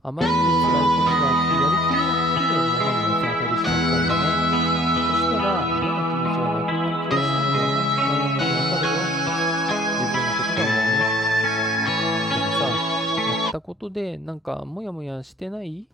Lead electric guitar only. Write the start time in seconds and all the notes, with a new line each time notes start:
0.21 B4
1.07 D#5
1.91 E5
3.65 F#5
4.10 E5
7.11 E5
8.39 F#5
8.83 G#5
9.70 G#5
10.57 A5
11.45 G#5
11.87 C#5